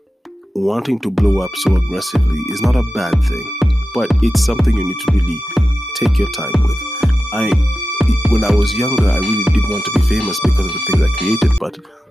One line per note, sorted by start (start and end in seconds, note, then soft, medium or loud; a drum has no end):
1.18 11.58 D6 medium
1.18 kick loud
1.67 kick loud
2.15 kick loud
2.64 kick loud
3.13 kick loud
3.62 kick loud
4.10 kick loud
4.35 kick medium
4.59 kick loud
5.08 kick loud
5.57 kick loud
6.06 kick loud
6.54 kick loud
7.03 kick loud
7.52 kick loud
8.01 kick loud
8.25 kick medium
8.49 kick loud
8.98 kick loud
8.98 closed hi-hat soft
9.12 closed hi-hat soft
9.23 open hi-hat loud
9.36 closed hi-hat soft
9.47 kick loud
9.47 closed hi-hat soft
9.61 closed hi-hat soft
9.71 open hi-hat medium
9.85 closed hi-hat soft
9.96 kick loud
9.96 closed hi-hat soft
10.09 closed hi-hat soft
10.20 open hi-hat loud
10.34 closed hi-hat soft
10.45 kick loud
10.45 closed hi-hat soft
10.58 closed hi-hat soft
10.69 open hi-hat medium
10.82 closed hi-hat soft
10.93 kick loud
10.93 closed hi-hat soft
11.07 closed hi-hat soft
11.18 open hi-hat loud
11.31 closed hi-hat soft
11.42 kick loud
11.42 closed hi-hat soft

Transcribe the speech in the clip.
Wanting to blow up so aggressively is not a bad thing, but it's something you need to really take your time with. I when I was younger, I really did want to be famous because of the things I created, but